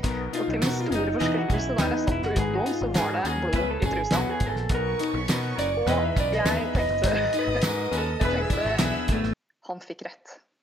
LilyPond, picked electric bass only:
\new Staff \with { instrumentName = "Picked electric bass" } { \clef bass \time 4/4 \key b \major \tempo 4 = 103 b,,8 r16 b,,16 b,8 fis,,8 e8 b,,8 dis,16 r16 e,,16 fis,,16 | gis,,8 r16 gis,,16 gis,8 dis,8 cis,8 gis,,8 b,,16 r16 gis,,16 ais,,16 | b,,8 r16 b,,16 b,8 fis,,8 e,8 b,,8 dis,16 r16 e,,16 fis,,16 | gis,,8 r16 gis,,16 gis,8 dis,8 e,,8 r16 gis,,16 b,,16 r16 gis,,16 gis,,16 | }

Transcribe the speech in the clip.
Og til min store forskrekkelse der jeg satt på utedoen, så var det blod i trusa. Og jeg tenkte Jeg tenkte Han fikk rett.